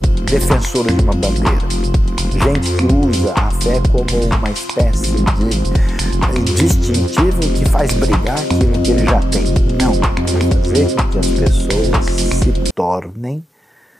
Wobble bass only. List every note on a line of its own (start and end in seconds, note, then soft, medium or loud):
0.04 0.26 F1 loud
0.28 0.39 F1 loud
0.41 0.63 F1 loud
0.89 1.21 F2 loud
1.23 1.58 G#1 loud
1.60 1.93 F1 loud
1.94 2.16 F1 loud
2.18 2.29 F1 loud
2.31 2.53 F1 loud
2.55 2.88 F2 medium
2.89 3.24 F2 loud
3.50 3.83 F1 loud
3.85 4.07 F1 loud
4.08 4.20 F1 medium
4.22 4.44 F1 loud
4.93 5.26 G#1 medium
5.28 5.63 G#1 loud
5.65 5.73 F1 loud
5.75 5.97 F1 loud
5.99 6.10 F1 loud
6.12 6.34 F1 loud
6.36 6.69 F2 medium
6.70 7.05 F2 loud
7.31 7.64 F1 loud
7.66 7.88 F1 loud
7.89 8.01 F1 loud
8.03 8.25 F1 loud
8.50 8.83 F2 loud
8.85 9.20 G#1 loud
9.22 9.54 F1 loud
9.56 9.78 F1 loud
9.80 9.91 F1 loud
9.93 10.15 F1 loud
10.17 10.50 F2 medium
10.51 10.86 F2 loud
11.12 11.45 F1 loud
11.47 11.69 F1 loud
11.70 11.82 F1 medium
11.84 12.05 F1 loud
12.08 12.29 F1 medium
12.31 12.53 F1 loud
12.55 12.71 F1 loud